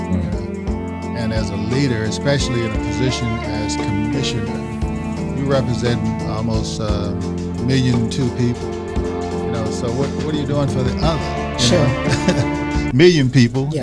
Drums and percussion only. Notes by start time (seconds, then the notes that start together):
0.32 kick, closed hi-hat
0.67 kick, closed hi-hat
1.02 closed hi-hat
1.36 kick, closed hi-hat
1.71 cross-stick, closed hi-hat
2.05 closed hi-hat
2.39 kick, closed hi-hat
2.75 kick, crash
3.09 closed hi-hat
3.44 closed hi-hat
3.78 cross-stick, closed hi-hat
4.13 closed hi-hat
4.47 closed hi-hat
4.82 kick, closed hi-hat
5.17 closed hi-hat
5.51 closed hi-hat
5.85 cross-stick, closed hi-hat
6.19 closed hi-hat
6.53 kick, closed hi-hat
6.88 kick, closed hi-hat
7.23 closed hi-hat
7.58 closed hi-hat
7.92 cross-stick, closed hi-hat
8.27 closed hi-hat
8.61 closed hi-hat
8.96 kick, closed hi-hat
9.31 closed hi-hat
9.66 closed hi-hat
10.01 snare
10.18 snare
10.34 high tom
10.51 mid tom
10.68 mid tom
10.85 floor tom
11.02 kick, crash
11.37 ride
11.72 ride
12.05 snare, ride
12.40 ride
12.74 kick, ride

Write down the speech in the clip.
You know? And as a leader, especially in a position as commissioner, you represent almost um, a million two people. You know, so what what are you doing for the other? You Sure. know, million people, Yeah.